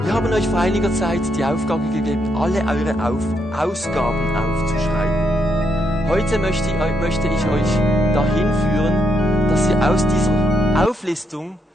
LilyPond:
<<
  \new Staff \with { instrumentName = "Pipe organ" } { \time 4/4 \key fis \minor \tempo 4 = 67 fis'2. r8 d''8 | \key cis \minor cis''4 dis''4 e''8 cis''4. | bis'4 gis'4 fis'4. fis''8 | }
  \new Staff \with { instrumentName = "Pipe organ" } { \clef bass \time 4/4 \key fis \minor << { <a cis'>2.~ <a cis'>8 r8 | \key cis \minor <cis, e gis e'>1 | <dis, fis gis dis'>1 | } \\ { <fis,, fis,>4 d,4 cis,4 e,8 r8 | cis,,1 | dis,,1 | } >> }
>>